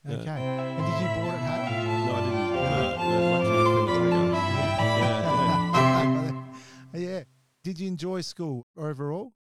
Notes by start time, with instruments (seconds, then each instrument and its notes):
0.34 cello C3, viola E4, violin C5 G5
0.58 violin E5
0.79 cello A2, violin E5 C6
1.02 violin B5
1.24 cello B2, viola E4, violin E5 A5
1.45 violin G5
1.66 cello A2, viola F4, violin F5
1.88 violin A5
2.10 cello G2, viola F4, violin D5 A5
2.33 violin G5
2.54 cello E2, viola G4, violin C5 F5
2.76 viola G4
2.98 cello F2, viola F4, violin C5 A5
3.20 violin F5
3.42 cello A2, viola F4, violin D6
3.65 violin C6
3.87 cello F2, viola F4, violin D5 B5
4.11 violin A5
4.32 cello G2, viola E4, violin E5 B5
4.56 violin G5
4.79 cello A2, violin D5 B5
5.02 violin G5
5.25 cello F2, viola D4, violin D5 B5
5.73 cello C3, viola G4, violin E5 C6